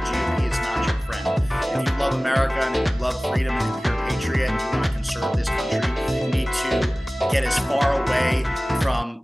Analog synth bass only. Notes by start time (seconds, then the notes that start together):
0.13 C2
0.27 E2
0.51 C2
0.76 C2
1.26 G2
1.37 C2
1.50 C2
1.75 C3
2.11 C3
2.36 C2
2.74 C2
3.24 G2
3.49 A2
3.60 A2
3.85 A2
4.10 C2
4.23 E2
4.48 A2
4.73 C2
5.22 G2
5.34 C2
5.47 C2
5.72 A2
6.08 C2
6.21 C3
6.33 C2
6.71 C2
7.21 F#2
7.46 C2
7.57 C2
7.71 A2
7.82 A2
8.07 C2
8.20 E2
8.45 C2
8.70 C2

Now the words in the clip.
GOP is not your friend. If you love America and if you love freedom and if you're a patriot and you want to conserve this country, you need to get as far away from